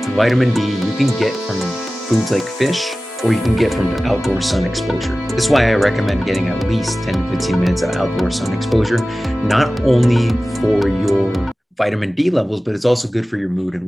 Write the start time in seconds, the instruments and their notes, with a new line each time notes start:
Already playing: double bass section A1, felt piano A3 B3 C4 E4 B4, string section A3 E4, riser
0.03 felt piano C4, closed hi-hat
0.29 felt piano B4, kick
0.55 felt piano E4, closed hi-hat, low woodblock
0.82 felt piano C4, kick
1.08 felt piano A3, closed hi-hat
1.22 low woodblock
1.35 felt piano A3, kick
1.61 felt piano C4, closed hi-hat
1.87 felt piano B3, kick
2.13 felt piano C4, closed hi-hat
2.39 felt piano B4, kick
2.66 felt piano A4, closed hi-hat
2.93 felt piano B3, kick
3.19 felt piano C4, closed hi-hat
3.45 double bass section A1, felt piano A3, kick, sub drop
3.58 low woodblock
3.71 felt piano C4, closed hi-hat
3.98 felt piano B3, kick
4.24 felt piano C4, closed hi-hat, low woodblock
4.50 felt piano B4, kick
4.76 felt piano E4, closed hi-hat
4.90 low woodblock
5.03 felt piano C4, kick
5.29 felt piano A3, closed hi-hat
5.56 felt piano A3, kick, low woodblock
5.82 felt piano C4, closed hi-hat
6.08 felt piano B3, kick
6.22 low woodblock
6.35 felt piano C4, closed hi-hat
6.61 felt piano B4, kick
6.87 felt piano E4, closed hi-hat, low woodblock
7.13 felt piano C4, kick
7.40 felt piano A3, closed hi-hat
7.53 low woodblock
7.66 felt piano A3, kick
7.92 felt piano C4, closed hi-hat
8.19 felt piano B3, kick, low woodblock
8.45 felt piano C4, closed hi-hat
8.71 felt piano B4, kick
8.85 low woodblock
8.98 felt piano E4, closed hi-hat
9.24 felt piano C4, kick
9.51 felt piano A3, closed hi-hat, low woodblock
9.77 felt piano A3, kick
10.03 felt piano C4, closed hi-hat
10.16 low woodblock
10.29 felt piano B3, kick
10.55 felt piano C4, closed hi-hat
10.82 felt piano B4, kick, low woodblock
11.08 felt piano E4, closed hi-hat
11.34 felt piano C4, kick
11.47 low woodblock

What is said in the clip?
Vitamin D you can get from foods like fish, or you can get from outdoor sun exposure. This is why I recommend getting at least 10 to 15 minutes of outdoor sun exposure, not only for your vitamin D levels, but it's also good for your mood and